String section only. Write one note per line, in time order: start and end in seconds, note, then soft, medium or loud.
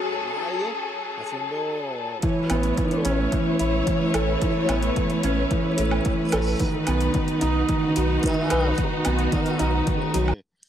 0.00 2.20 F#2 medium
0.00 2.20 F#3 medium
0.00 2.19 G#4 medium
0.00 2.19 A4 medium
2.23 6.55 A3 medium
2.23 6.56 E4 medium
2.23 10.34 B4 medium
2.23 6.56 C#5 medium
6.59 10.34 D#4 medium
6.59 10.34 F#4 medium